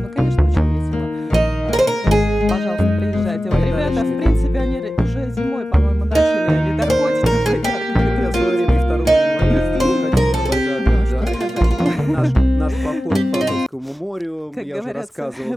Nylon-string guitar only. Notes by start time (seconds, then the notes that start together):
Already playing: A#3
0.17 F4
0.54 D#3
0.93 A#3
1.30 D#3
1.68 A#3
2.04 G#3
2.40 G#3
2.78 G#3
3.13 G#3
3.51 F3
3.87 C4
4.23 A4
4.59 C5
4.98 A#3
5.37 A#3
5.74 A#3
6.11 A#3
6.50 D#3
6.88 A#3
7.25 D#3
7.63 A#3
7.99 A#3
8.34 A#3
8.69 A#3
9.05 A#3
9.39 F3
9.75 C4
10.12 F3
10.49 C4
10.85 A#3
11.22 A#3
11.60 A#3
11.97 A#3
12.35 C4
12.73 C4
13.10 C4
13.49 C4